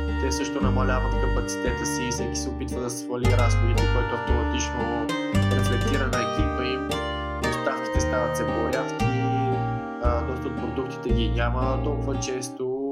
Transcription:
Already playing: D2 D3 A#4 G5
0.08 D4 G4 A#4
0.60 G1 G3
1.12 D4 G4 A#4
1.65 D2 D3
2.18 D4 G4 A#4
2.71 D4 G4 A#4
3.23 G1 A#3 D4 G#4
3.30 D4 A#4
3.39 C4 G#4
3.74 D4 G4 A#4
4.27 D2 D3
4.79 D4 G4 A#4
5.09 D#4 C5
5.32 G1 G3 G4 D5
5.42 D5
5.51 D5
5.59 D5
5.66 D5
5.72 D5
5.81 A#3 G4 D5
5.86 A#4 D5
5.93 D5
6.13 G4 D#5
6.37 D2 D3
6.89 F4 G4 A#4 D5
7.42 A#3 D#4 G4 A#4 C5
7.94 D#2 D#3
8.47 C#4 D#4 G4
8.73 D4 A#4
8.99 A#1 A#3 G4
9.52 C#4 D#4 G4
10.05 D#2 D#3
10.57 C#4 D#4 G4
11.09 A#1 A#3
11.61 C#4 D#4 G4
12.13 C#4 D#4 G4

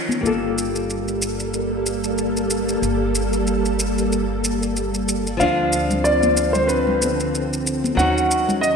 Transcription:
Already playing: D#3 F3 C#4 D#4 A#4
0.09 high conga, shaker
0.21 G1 G3 A#3 A4
0.25 F4 A4, shaker
0.58 shaker
0.76 shaker
0.90 shaker
1.08 shaker
1.22 shaker
1.40 shaker
1.54 shaker
1.86 shaker
2.04 shaker
2.18 shaker
2.37 shaker
2.50 shaker
2.69 shaker
2.82 G1, shaker
3.15 shaker
3.33 shaker
3.47 shaker
3.65 shaker
3.79 shaker
3.98 shaker
4.12 shaker
4.44 shaker
4.63 shaker
4.77 shaker
4.94 shaker
5.09 shaker
5.27 shaker
5.37 D2 D3 F3 C4 D4 F5, shaker
5.43 F4
5.73 shaker
5.91 low conga, shaker
6.04 D5, shaker
6.23 high conga, shaker
6.37 shaker
6.53 C5, low conga, shaker
6.68 B4, shaker
6.87 low conga
7.02 high conga, shaker
7.20 shaker
7.35 shaker
7.53 shaker
7.67 shaker
7.84 high conga, shaker
7.95 D#2 D#3 F#3 C#4 D#4 F#5
7.99 F#4, shaker
8.18 shaker
8.31 shaker
8.49 low conga, shaker
8.61 D#5, shaker

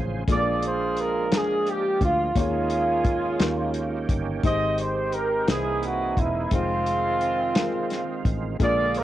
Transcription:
Already playing: A1 G#2 C#3 F3 G#3 F4 G#4 A#4 C5 F5 G#5
0.28 A#1 A#2 F3 G#3 A#3 D4 F4 G#4 A4 D5, kick, closed hi-hat
0.35 A#4
0.62 closed hi-hat
0.67 C5
0.97 closed hi-hat
1.01 A#4
1.31 G#3 D4 F4 A#4, snare, closed hi-hat
1.37 G#4
1.67 G4, closed hi-hat
2.01 D2 F4, kick, closed hi-hat
2.35 D#2 D#3 G#3 A#3 C#4 D#4 G4 G#4 C#5, kick, closed hi-hat
2.39 F4 G#4
2.70 closed hi-hat
3.05 kick, closed hi-hat
3.39 D#2 D#3 A#3 C#4 D#4 F4 G4 C#5, snare, closed hi-hat
3.47 G4
3.74 closed hi-hat
4.09 G1, kick, closed hi-hat
4.43 G#1 G#2 D#3 G#3 C4 D#4 G4 C5 D#5, kick, closed hi-hat
4.78 C5, closed hi-hat
5.13 A#4, closed hi-hat
5.47 C2 C3 E3 A#3 C4 D#4 E4 G#4 B4, snare, closed hi-hat
5.55 C5
5.83 F#4, closed hi-hat
6.17 E1 E4, kick, closed hi-hat
6.51 F1 D#3 G#3 C4 D#4 F4 C5, kick, closed hi-hat
6.86 closed hi-hat
7.21 closed hi-hat
7.55 G#3 D#4 F4 A#4, snare, closed hi-hat
7.90 snare, closed hi-hat
8.25 A1, kick, closed hi-hat
8.59 A#1 A#2 D3 G#3 A#3 D4 F4 G#4 A#4, kick, closed hi-hat
8.64 D5
8.95 A#4, closed hi-hat

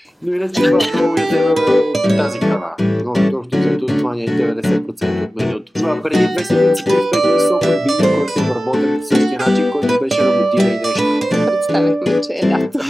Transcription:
0.56 E3 B3 D4 G4 B4
0.81 A4
0.93 E3 B3 D4 G4
1.17 G4
1.30 E3 B3 D4 G4
1.56 B4
1.67 E3 B3 D4 G4
1.95 D5
2.04 A2 E3 G3 C#4 E4 A4
2.10 C#5
2.41 A2 E3 G3 C#4 E4 A4
2.78 A2 E3 G3 C#4 E4 A4
3.15 A2 E3 G3 C#4 E4 A4
3.52 D3 F#3 A3 C#4 F#4
3.88 D3 F#3 A3 C#4 F#4
4.26 D3 F#3 A3 C#4 F#4
4.63 D3 F#3 A3 C#4 F#4
5.01 F#2 C3 E3 A3 E4 F#4
5.39 F#2 C3 E3 A3 E4 F#4
5.75 B2 F#3 A3 D#4 F#4
6.13 B2 F#3 A3 D#4 F#4
6.38 G4
6.50 E3 B3 D4 G4
6.86 E3 B3 D4 G4 B4
7.13 D5
7.23 E3 B3 D4 G4
7.61 E3 B3 D4 G4 E5
7.89 D5
7.98 A2 E3 G3 C4 E4 A4
8.03 C5
8.28 B4
8.36 A2 E3 G3 C4 E4 A4
8.73 D3 A3 C4 F#4 A4
9.10 D3 A3 C4 F#4 A4
9.15 F#4
9.39 G4
9.46 G3 B3 E4 G4
9.82 G3 B3 E4 G4
9.89 B4
10.11 D5
10.20 G3 B3 E4 G4
10.57 G3 B3 E4 G4 E5
10.84 D5
10.95 B2 F3 A3 D4 A4 B4
11.21 C5
11.31 B2 F3 A3 D4 A4 D5
11.69 E3 B3 D4 G#4
12.06 E3 B3 D4 G#4
12.41 A2 E3 G3 C4 E4 A4

